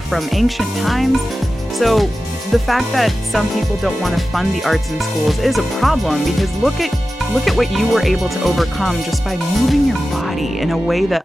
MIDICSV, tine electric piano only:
0, 0, Header, 1, 2, 480
1, 0, Start_track
1, 0, Tempo, 550459
1, 1243, Time_signature, 4, 2, 24, 8
1, 9748, End_track
2, 0, Start_track
2, 0, Title_t, "Tine electric piano"
2, 0, Program_c, 0, 4
2, 649, Note_on_c, 0, 55, 87
2, 652, Note_on_c, 0, 62, 77
2, 655, Note_on_c, 0, 65, 77
2, 659, Note_on_c, 0, 70, 92
2, 1100, Note_off_c, 0, 55, 0
2, 1102, Note_off_c, 0, 62, 0
2, 1103, Note_off_c, 0, 65, 0
2, 1105, Note_off_c, 0, 70, 0
2, 1131, Note_on_c, 0, 55, 85
2, 1134, Note_on_c, 0, 60, 78
2, 1138, Note_on_c, 0, 64, 81
2, 1138, Note_on_c, 0, 72, 95
2, 1454, Note_off_c, 0, 55, 0
2, 1456, Note_off_c, 0, 60, 0
2, 1458, Note_off_c, 0, 64, 0
2, 1458, Note_off_c, 0, 72, 0
2, 1478, Note_on_c, 0, 55, 87
2, 1480, Note_on_c, 0, 60, 79
2, 1483, Note_on_c, 0, 64, 83
2, 1485, Note_on_c, 0, 69, 96
2, 1575, Note_off_c, 0, 55, 0
2, 1576, Note_off_c, 0, 60, 0
2, 1578, Note_off_c, 0, 64, 0
2, 1579, Note_off_c, 0, 69, 0
2, 1609, Note_on_c, 0, 55, 85
2, 1610, Note_on_c, 0, 60, 77
2, 1613, Note_on_c, 0, 64, 75
2, 1618, Note_on_c, 0, 69, 92
2, 1688, Note_off_c, 0, 55, 0
2, 1689, Note_off_c, 0, 60, 0
2, 1691, Note_off_c, 0, 64, 0
2, 1693, Note_off_c, 0, 69, 0
2, 2916, Note_on_c, 0, 55, 71
2, 2917, Note_on_c, 0, 60, 65
2, 2921, Note_on_c, 0, 64, 66
2, 2925, Note_on_c, 0, 69, 77
2, 3020, Note_off_c, 0, 55, 0
2, 3021, Note_off_c, 0, 60, 0
2, 3023, Note_off_c, 0, 64, 0
2, 3025, Note_off_c, 0, 69, 0
2, 3047, Note_on_c, 0, 55, 88
2, 3051, Note_on_c, 0, 60, 83
2, 3054, Note_on_c, 0, 64, 84
2, 3057, Note_on_c, 0, 69, 101
2, 3128, Note_off_c, 0, 55, 0
2, 3130, Note_off_c, 0, 60, 0
2, 3131, Note_off_c, 0, 64, 0
2, 3132, Note_off_c, 0, 69, 0
2, 3395, Note_on_c, 0, 55, 88
2, 3397, Note_on_c, 0, 60, 81
2, 3401, Note_on_c, 0, 64, 81
2, 3404, Note_on_c, 0, 69, 101
2, 3494, Note_off_c, 0, 55, 0
2, 3494, Note_off_c, 0, 60, 0
2, 3497, Note_off_c, 0, 64, 0
2, 3498, Note_off_c, 0, 69, 0
2, 3527, Note_on_c, 0, 55, 85
2, 3530, Note_on_c, 0, 60, 77
2, 3531, Note_on_c, 0, 64, 80
2, 3536, Note_on_c, 0, 69, 87
2, 3607, Note_off_c, 0, 55, 0
2, 3609, Note_off_c, 0, 60, 0
2, 3610, Note_off_c, 0, 64, 0
2, 3612, Note_off_c, 0, 69, 0
2, 4837, Note_on_c, 0, 55, 74
2, 4839, Note_on_c, 0, 60, 71
2, 4841, Note_on_c, 0, 64, 65
2, 4844, Note_on_c, 0, 69, 79
2, 4941, Note_off_c, 0, 55, 0
2, 4942, Note_off_c, 0, 60, 0
2, 4943, Note_off_c, 0, 64, 0
2, 4944, Note_off_c, 0, 69, 0
2, 4969, Note_on_c, 0, 55, 95
2, 4973, Note_on_c, 0, 60, 88
2, 4974, Note_on_c, 0, 64, 87
2, 4979, Note_on_c, 0, 69, 102
2, 5049, Note_off_c, 0, 55, 0
2, 5051, Note_off_c, 0, 60, 0
2, 5051, Note_off_c, 0, 64, 0
2, 5054, Note_off_c, 0, 69, 0
2, 5313, Note_on_c, 0, 54, 90
2, 5318, Note_on_c, 0, 60, 80
2, 5321, Note_on_c, 0, 62, 84
2, 5325, Note_on_c, 0, 69, 99
2, 5413, Note_off_c, 0, 54, 0
2, 5415, Note_off_c, 0, 60, 0
2, 5417, Note_off_c, 0, 62, 0
2, 5418, Note_off_c, 0, 69, 0
2, 5448, Note_on_c, 0, 54, 84
2, 5451, Note_on_c, 0, 60, 78
2, 5454, Note_on_c, 0, 62, 75
2, 5456, Note_on_c, 0, 69, 93
2, 5528, Note_off_c, 0, 54, 0
2, 5529, Note_off_c, 0, 60, 0
2, 5531, Note_off_c, 0, 62, 0
2, 5532, Note_off_c, 0, 69, 0
2, 6756, Note_on_c, 0, 54, 74
2, 6758, Note_on_c, 0, 60, 71
2, 6763, Note_on_c, 0, 62, 66
2, 6764, Note_on_c, 0, 69, 79
2, 6860, Note_off_c, 0, 54, 0
2, 6861, Note_off_c, 0, 60, 0
2, 6864, Note_off_c, 0, 62, 0
2, 6864, Note_off_c, 0, 69, 0
2, 6884, Note_on_c, 0, 54, 96
2, 6887, Note_on_c, 0, 60, 85
2, 6890, Note_on_c, 0, 62, 86
2, 6894, Note_on_c, 0, 69, 102
2, 6966, Note_off_c, 0, 54, 0
2, 6968, Note_off_c, 0, 60, 0
2, 6969, Note_off_c, 0, 62, 0
2, 6971, Note_off_c, 0, 69, 0
2, 7234, Note_on_c, 0, 54, 93
2, 7236, Note_on_c, 0, 60, 82
2, 7238, Note_on_c, 0, 62, 81
2, 7243, Note_on_c, 0, 69, 99
2, 7333, Note_off_c, 0, 54, 0
2, 7334, Note_off_c, 0, 60, 0
2, 7335, Note_off_c, 0, 62, 0
2, 7338, Note_off_c, 0, 69, 0
2, 7363, Note_on_c, 0, 54, 83
2, 7367, Note_on_c, 0, 60, 76
2, 7370, Note_on_c, 0, 62, 76
2, 7372, Note_on_c, 0, 69, 94
2, 7445, Note_off_c, 0, 54, 0
2, 7448, Note_off_c, 0, 60, 0
2, 7449, Note_off_c, 0, 62, 0
2, 7450, Note_off_c, 0, 69, 0
2, 8324, Note_on_c, 0, 54, 86
2, 8329, Note_on_c, 0, 60, 81
2, 8332, Note_on_c, 0, 62, 81
2, 8334, Note_on_c, 0, 69, 102
2, 8778, Note_off_c, 0, 54, 0
2, 8780, Note_off_c, 0, 60, 0
2, 8782, Note_off_c, 0, 62, 0
2, 8783, Note_off_c, 0, 69, 0
2, 8807, Note_on_c, 0, 55, 91
2, 8810, Note_on_c, 0, 62, 85
2, 8813, Note_on_c, 0, 65, 80
2, 8816, Note_on_c, 0, 72, 101
2, 8911, Note_on_c, 0, 53, 69
2, 8913, Note_off_c, 0, 62, 0
2, 8917, Note_on_c, 0, 58, 64
2, 8923, Note_on_c, 0, 62, 61
2, 8926, Note_on_c, 0, 67, 77
2, 9133, Note_off_c, 0, 55, 0
2, 9135, Note_off_c, 0, 65, 0
2, 9137, Note_off_c, 0, 72, 0
2, 9748, Note_off_c, 0, 53, 0
2, 9748, Note_off_c, 0, 58, 0
2, 9748, Note_off_c, 0, 62, 0
2, 9748, Note_off_c, 0, 67, 0
2, 9748, End_track
0, 0, End_of_file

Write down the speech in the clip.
from ancient times. So the fact that some people don't want to fund the arts in schools is a problem because look at look at what you were able to overcome just by moving your body in a way that